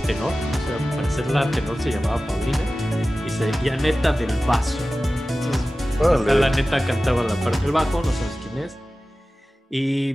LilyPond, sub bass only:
\new Staff \with { instrumentName = "Sub bass" } { \clef bass \time 4/4 \key a \major \tempo 4 = 120 r8 d,16 d,8. d4 d4 d,8~ | d,8 a,,16 a,,8. a,4 a,4 b,,8~ | b,,8 b,,16 b,,8. b,4 b,4 fis,,8~ | fis,,8 fis,,16 fis,,8. fis,4 fis,4 fis,,8 |
a,,8 r2. r8 | }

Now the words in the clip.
tenor, o sea, parecer la tenor se llamaba Paulina, y, dice, y Aneta del basso. Entonces, Órale. la neta cantaba la parte del bajo, no sabemos quién es. Y